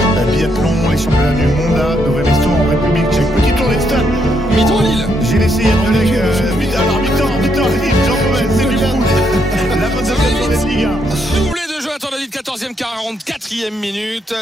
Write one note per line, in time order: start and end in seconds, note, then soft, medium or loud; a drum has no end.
0.00 0.10 F#1 medium
0.00 1.13 F#1 medium
0.00 0.16 F#2 loud
0.00 1.08 C#3 medium
0.00 0.16 F#3 loud
0.00 0.55 A3 medium
0.00 1.08 A3 medium
0.00 1.09 A3 medium
0.00 1.09 F#4 medium
0.00 0.25 A4 medium
0.00 0.28 A4 medium
0.00 1.09 A4 medium
0.00 0.26 C#5 medium
0.00 1.09 C#5 medium
0.00 0.25 A5 medium
0.27 0.40 F#1 medium
0.27 0.44 F#2 medium
0.27 0.36 F#2 medium
0.27 0.44 A3 medium
0.27 0.35 F#4 medium
0.27 0.56 F#4 medium
0.27 0.35 A4 medium
0.27 0.35 C#5 medium
0.55 0.68 F#1 medium
0.55 0.64 F#2 medium
0.55 0.73 F#3 medium
0.55 1.11 A3 medium
0.55 0.73 C#4 medium
0.55 1.13 C#4 medium
0.55 0.63 A4 medium
0.55 0.63 F#5 medium
0.83 0.96 F#1 medium
0.83 1.01 F#2 medium
0.83 0.92 F#2 medium
0.83 1.01 A3 medium
0.83 0.91 F#4 medium
0.83 0.91 A4 medium
0.83 0.92 C#5 medium
1.11 5.66 D1 medium
1.11 1.29 D2 loud
1.11 1.24 D2 medium
1.11 1.21 D2 medium
1.11 1.29 D3 loud
1.11 5.48 F3 medium
1.11 5.48 A3 medium
1.11 5.61 A3 medium
1.11 1.69 B3 loud
1.11 1.40 D4 medium
1.11 5.66 F4 medium
1.11 1.38 A4 medium
1.11 5.61 A4 medium
1.11 1.38 F5 medium
1.11 1.39 A5 medium
1.11 taiko loud
1.39 1.57 D2 medium
1.39 1.52 D2 medium
1.39 1.49 D2 medium
1.39 1.57 F3 medium
1.39 1.47 A4 medium
1.39 1.48 A4 medium
1.39 2.25 B4 medium
1.39 1.50 D5 medium
1.39 taiko mid medium
1.67 1.86 D2 medium
1.67 1.77 D2 medium
1.67 1.81 D2 medium
1.67 1.86 F3 medium
1.67 2.25 A3 medium
1.67 1.77 A4 medium
1.67 1.75 D5 medium
1.67 1.78 F5 medium
1.96 2.05 D2 medium
1.96 2.09 D2 medium
1.96 2.14 D3 medium
1.96 2.14 A3 medium
1.96 2.04 A4 medium
1.96 2.05 A4 medium
1.96 2.06 D5 medium
2.25 2.42 D2 loud
2.25 2.34 D2 medium
2.25 2.37 D2 medium
2.25 2.42 D3 loud
2.25 3.38 D4 loud
2.25 2.52 A4 medium
2.25 2.82 A4 medium
2.25 2.51 F5 medium
2.25 2.52 A5 medium
2.53 2.71 D2 medium
2.53 2.65 D2 medium
2.53 2.62 D2 medium
2.53 2.71 F3 medium
2.53 2.61 A4 medium
2.53 2.62 A4 medium
2.53 2.63 D5 medium
2.81 2.93 D2 medium
2.81 2.90 D2 medium
2.81 2.98 D3 medium
2.81 2.99 A3 medium
2.81 3.10 F4 medium
2.81 2.90 A4 medium
2.81 2.90 D5 medium
2.81 2.90 F5 medium
3.10 3.22 D2 medium
3.10 3.27 D2 medium
3.10 3.19 D2 medium
3.10 3.28 F3 medium
3.10 3.39 F#4 medium
3.10 3.18 A4 medium
3.10 3.19 D5 medium
3.38 3.50 D2 medium
3.38 3.47 D2 medium
3.38 3.56 D2 medium
3.38 3.56 D3 medium
3.38 4.52 B3 loud
3.38 3.66 F4 medium
3.38 3.65 A4 medium
3.38 3.64 F5 medium
3.38 3.65 A5 medium
3.38 taiko loud
3.66 3.75 D2 medium
3.66 3.78 D2 medium
3.66 3.84 D2 medium
3.66 3.84 F3 medium
3.66 3.95 G#4 medium
3.66 3.74 A4 medium
3.66 3.75 A4 medium
3.66 3.75 D5 medium
3.66 taiko mid medium
3.95 4.12 D2 medium
3.95 4.06 D2 medium
3.95 4.03 D2 medium
3.95 4.12 F3 medium
3.95 4.24 F#4 medium
3.95 4.04 A4 medium
3.95 4.03 D5 soft
3.95 4.04 F5 medium
4.23 4.35 D2 medium
4.23 4.32 D2 medium
4.23 4.40 D3 medium
4.23 4.40 A3 medium
4.23 4.52 F4 medium
4.23 4.32 A4 medium
4.23 4.33 D5 medium
4.51 4.68 D2 loud
4.51 4.63 D2 medium
4.51 4.60 D2 medium
4.51 4.68 D3 medium
4.51 5.07 A3 medium
4.51 4.91 A4 loud
4.51 4.78 A4 medium
4.51 4.78 F5 medium
4.51 4.78 A5 medium
4.79 4.97 D2 medium
4.79 4.88 D2 medium
4.79 4.92 D2 medium
4.79 4.96 F3 medium
4.79 4.87 A4 medium
4.79 4.89 A4 medium
4.79 4.89 D5 medium
4.79 taiko mid medium
5.07 5.16 D2 medium
5.07 5.20 D2 medium
5.07 5.25 D3 medium
5.07 5.25 A3 medium
5.07 5.63 A3 loud
5.07 5.34 F4 medium
5.07 5.16 A4 medium
5.07 5.16 D5 medium
5.07 5.17 F5 medium
5.07 taiko high medium
5.36 5.48 D2 medium
5.36 5.54 D2 medium
5.36 5.45 D2 medium
5.36 5.54 F3 medium
5.36 5.64 F4 medium
5.36 5.45 A4 medium
5.36 5.44 D5 medium
5.36 taiko low loud
5.64 10.19 F#1 medium
5.64 5.76 F#1 medium
5.64 5.82 F#2 medium
5.64 5.73 F#2 medium
5.64 10.14 C#3 medium
5.64 5.82 F#3 loud
5.64 6.20 A3 loud
5.64 10.14 A3 medium
5.64 5.93 F#4 medium
5.64 10.18 F#4 medium
5.64 10.14 A4 medium
5.64 5.91 A4 medium
5.64 10.17 C#5 medium
5.64 5.92 C#5 loud
5.64 5.91 A5 medium
5.64 taiko loud
5.92 6.05 F#1 medium
5.92 6.10 F#2 medium
5.92 6.02 F#2 medium
5.92 6.10 A3 medium
5.92 6.03 F#4 medium
5.92 6.01 A4 medium
5.92 6.20 B4 medium
5.92 6.02 C#5 medium
5.92 taiko mid medium
6.21 6.34 F#1 medium
6.21 6.38 F#2 medium
6.21 6.30 F#2 medium
6.21 6.78 F#3 loud
6.21 6.38 A3 medium
6.21 6.30 A4 medium
6.21 6.50 A4 medium
6.21 6.30 A4 medium
6.21 6.30 F#5 medium
6.50 6.62 F#1 medium
6.50 6.58 F#2 medium
6.50 6.67 F#3 medium
6.50 6.67 C#4 medium
6.50 6.59 F#4 medium
6.50 6.78 G#4 medium
6.50 6.58 A4 medium
6.50 6.59 C#5 medium
6.78 6.90 F#1 medium
6.78 6.95 F#2 medium
6.78 6.87 F#2 medium
6.78 6.95 F#3 loud
6.78 7.89 C#4 loud
6.78 7.06 F#4 medium
6.78 7.05 A4 medium
6.78 7.05 C#5 medium
6.78 7.04 A5 medium
7.06 7.18 F#1 medium
7.06 7.23 F#2 medium
7.06 7.16 F#2 medium
7.06 7.24 A3 medium
7.06 7.14 F#4 medium
7.06 7.35 G#4 medium
7.06 7.15 A4 medium
7.06 7.14 C#5 medium
7.33 7.46 F#1 medium
7.33 7.44 F#2 medium
7.33 7.52 F#3 medium
7.33 7.52 C#4 medium
7.33 7.90 F#4 medium
7.33 7.41 A4 medium
7.33 7.43 A4 medium
7.33 7.42 F#5 medium
7.62 7.75 F#1 medium
7.62 7.80 F#2 medium
7.62 7.72 F#2 medium
7.62 7.81 A3 medium
7.62 7.70 F#4 medium
7.62 7.72 A4 medium
7.62 7.71 C#5 medium
7.91 8.03 F#1 medium
7.91 8.08 F#2 medium
7.91 7.99 F#2 medium
7.91 8.09 F#3 medium
7.91 8.47 C#4 loud
7.91 8.19 A4 medium
7.91 8.18 A4 medium
7.91 8.18 C#5 loud
7.91 8.18 A5 medium
7.91 taiko medium
8.20 8.32 F#1 medium
8.20 8.37 F#2 medium
8.20 8.28 F#2 medium
8.20 8.37 A3 medium
8.20 8.28 F#4 medium
8.20 8.47 G#4 medium
8.20 8.28 A4 medium
8.20 8.28 C#5 medium
8.20 taiko mid soft
8.48 8.60 F#1 medium
8.48 8.65 F#2 medium
8.48 8.56 F#2 medium
8.48 8.65 A3 medium
8.48 9.04 A3 loud
8.48 9.05 F#4 medium
8.48 8.56 A4 medium
8.48 8.57 A4 medium
8.48 8.57 F#5 medium
8.76 8.88 F#1 medium
8.76 8.85 F#2 medium
8.76 8.94 F#3 medium
8.76 8.94 C#4 medium
8.76 8.85 F#4 medium
8.76 8.85 A4 medium
8.76 8.84 C#5 medium
9.04 9.16 F#1 medium
9.04 9.21 F#2 medium
9.04 9.13 F#2 medium
9.04 9.22 F#3 loud
9.04 10.18 F#4 loud
9.04 9.31 A4 medium
9.04 9.33 A4 medium
9.04 9.31 C#5 medium
9.04 9.31 A5 medium
9.33 9.45 F#1 medium
9.33 9.50 F#2 medium
9.33 9.41 F#2 medium
9.33 9.51 A3 medium
9.33 10.18 C#4 medium
9.33 9.42 F#4 medium
9.33 9.41 A4 medium
9.33 9.42 C#5 medium
9.61 9.73 F#1 medium
9.61 9.70 F#2 medium
9.61 9.78 F#3 medium
9.61 9.79 C#4 medium
9.61 9.70 A4 medium
9.61 9.71 F#5 soft
9.90 10.01 F#1 soft
9.90 10.07 F#2 medium
9.90 9.99 F#2 medium
9.90 10.07 A3 medium
9.90 9.98 F#4 medium
9.90 9.99 A4 medium
9.90 9.98 C#5 medium
10.17 11.53 D1 medium
10.17 10.35 D2 medium
10.17 10.29 D2 medium
10.17 10.27 D2 medium
10.17 11.53 D3 medium
10.17 10.35 D3 medium
10.17 11.53 A3 medium
10.17 11.01 D4 loud
10.17 11.53 D4 medium
10.17 10.74 F4 medium
10.17 10.45 A4 medium
10.17 11.53 A4 medium
10.17 10.44 D5 medium
10.17 11.53 F5 medium
10.17 10.44 A5 medium
10.17 taiko medium
10.46 10.63 D2 medium
10.46 10.58 D2 medium
10.46 10.55 D2 medium
10.46 10.63 F3 medium
10.46 10.54 F4 soft
10.46 10.55 A4 medium
10.46 10.54 D5 soft
10.73 10.91 D2 medium
10.73 10.87 D2 soft
10.73 10.84 D2 soft
10.73 10.91 F3 medium
10.73 11.02 F#4 medium
10.73 10.82 A4 medium
10.73 10.83 F5 soft
11.02 11.12 D2 soft
11.02 11.15 D2 soft
11.02 11.19 D3 medium
11.02 11.19 A3 medium
11.02 11.31 B3 medium
11.02 11.30 F4 medium
11.02 11.11 F4 medium
11.02 11.11 A4 soft
11.02 11.12 D5 soft
11.29 11.48 D2 medium
11.29 11.39 D2 medium
11.29 11.43 D2 medium
11.29 11.48 D3 medium
11.29 11.53 A3 medium
11.29 11.53 A4 medium
11.29 11.53 D5 medium
11.29 11.53 A5 medium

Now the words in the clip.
euh, biathlon, les championnats du monde à Nové Mesto en République tchèque. Petit tour des stades. Mi-temps à Lille. J'ai laissé Yann Oh, Deleg. Alors, mi-temps, mi-temps à Lille. Jean Baumel, c'est du foot. La Ça va 22e vite. journée de Ligue 1. Doublé de Jonathan David, 14e, 44e minute.